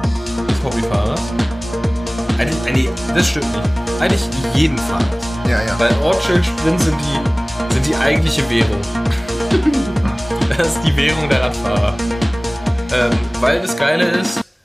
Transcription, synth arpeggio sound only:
0.04 0.10 A#3 loud
0.15 0.21 A#3 loud
0.38 0.44 A#3 loud
0.49 0.55 A#3 loud
0.72 0.78 A#3 loud
0.83 0.89 A#3 loud
1.06 1.12 A#3 loud
1.17 1.23 A#3 loud
1.39 1.45 A#3 loud
1.51 1.57 A#3 loud
1.73 1.79 A#3 loud
1.84 1.91 A#3 loud
2.07 2.13 A#3 loud
2.18 2.24 A#3 loud
2.41 2.47 A#3 loud
2.52 2.58 A#3 loud
2.74 2.81 A#3 loud
2.86 2.92 A#3 loud
3.09 3.15 A#3 loud
3.20 3.26 A#3 loud
3.42 3.48 A#3 loud
3.54 3.60 A#3 loud
3.76 3.82 A#3 loud
3.87 3.94 A#3 loud
4.10 4.16 A#3 loud
4.21 4.27 A#3 loud
4.44 4.50 A#3 loud
4.55 4.61 A#3 loud
4.78 4.84 A#3 loud
4.89 4.95 A#3 loud
5.12 5.18 A#3 loud
5.22 5.29 A#3 loud
5.45 5.51 A#3 loud
5.57 5.63 A#3 loud
5.79 5.85 A#3 loud
5.90 5.97 A#3 loud
6.13 6.19 A#3 loud
6.24 6.30 A#3 loud
6.47 6.53 A#3 loud
6.58 6.64 A#3 loud
6.81 6.87 A#3 loud
6.92 6.98 A#3 loud
7.15 7.21 A#3 loud
7.25 7.32 A#3 loud
7.37 7.43 A#3 loud
7.60 7.66 A#3 loud
7.71 7.77 A#3 loud
7.93 7.99 A#3 loud
8.05 8.11 A#3 loud
8.27 8.33 A#3 loud
8.38 8.45 A#3 loud
8.61 8.67 A#3 loud
8.72 8.78 A#3 loud
8.95 9.01 A#3 loud
9.06 9.12 A#3 loud
9.28 9.35 A#3 loud
9.40 9.46 A#3 loud
9.63 9.69 A#3 loud
9.74 9.80 A#3 loud
9.96 10.03 A#3 loud
10.08 10.14 A#3 loud
10.30 10.36 A#3 loud
10.41 10.48 A#3 loud
10.64 10.70 A#3 loud
10.76 10.81 A#3 loud
10.98 11.04 A#3 loud
11.09 11.15 A#3 loud
11.31 11.38 A#3 loud
11.43 11.49 A#3 loud
11.66 11.72 A#3 loud
11.77 11.83 A#3 loud
11.99 12.06 A#3 loud
12.11 12.17 A#3 loud
12.33 12.39 A#3 loud
12.44 12.51 A#3 loud
12.67 12.73 A#3 loud
12.78 12.84 A#3 loud
13.01 13.07 A#3 loud
13.12 13.18 A#3 loud
13.34 13.41 A#3 loud
13.46 13.52 A#3 loud
13.69 13.75 A#3 loud
13.79 13.86 A#3 loud
14.02 14.09 A#3 loud
14.14 14.20 A#3 loud
14.37 14.42 A#3 loud

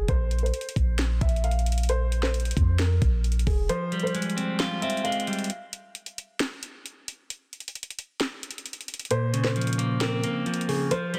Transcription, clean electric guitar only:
3.69 4.82 F3 medium
3.92 5.04 G3 medium
4.14 5.03 G#3 medium
4.37 4.81 C4 medium
4.60 5.50 F4 loud
4.82 5.50 C4 medium
5.05 5.50 G#3 medium
5.27 5.50 G3 medium
9.11 10.23 A#2 medium
9.33 10.46 C#3 medium
9.56 10.45 F3 medium
9.78 10.23 A#3 medium
10.01 10.91 C4 loud
10.24 10.91 A#3 medium
10.46 10.90 F3 medium
10.69 10.91 C#3 medium
10.91 11.19 F3 medium
11.14 11.19 G3 medium

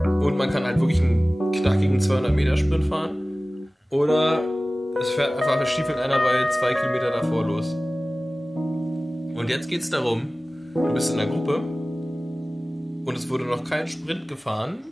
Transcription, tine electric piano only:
0.00 0.44 B4 medium
0.04 0.67 G3 soft
0.04 0.67 D4 soft
0.04 0.68 F#4 medium
1.40 1.79 G3 soft
1.40 1.80 D4 soft
1.40 1.80 F#4 soft
4.08 7.17 B3 soft
4.08 7.17 F#4 medium
4.08 7.17 A#4 medium
4.96 5.38 B4 medium
5.41 6.09 D#5 medium
6.13 6.71 D#5 medium
6.75 9.85 C#5 medium
7.22 7.84 E3 soft
7.22 7.84 B3 soft
7.22 7.85 D#4 medium
8.56 8.96 E3 soft
8.56 8.96 B3 soft
8.56 8.96 D#4 soft
10.75 14.30 E3 medium
10.75 14.30 B3 medium
10.79 14.30 C#4 medium
10.79 14.30 D#4 medium
10.84 14.30 G#4 medium

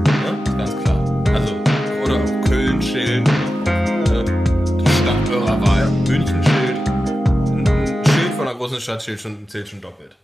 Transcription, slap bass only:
0.46 0.63 C2 loud
0.86 1.19 F1 medium
1.26 1.43 F1 medium
2.06 2.23 D2 medium
2.46 muted slap bass stroke soft
2.67 2.83 A#1 medium
3.07 3.22 A#2 medium
3.66 3.83 F2 medium
4.27 5.08 F2 medium
5.07 5.23 G#1 medium
5.47 5.63 A#1 medium
5.66 6.21 F1 loud
6.27 6.42 F2 medium
6.86 7.03 C2 medium
7.26 7.59 F1 medium
7.66 7.83 F1 medium

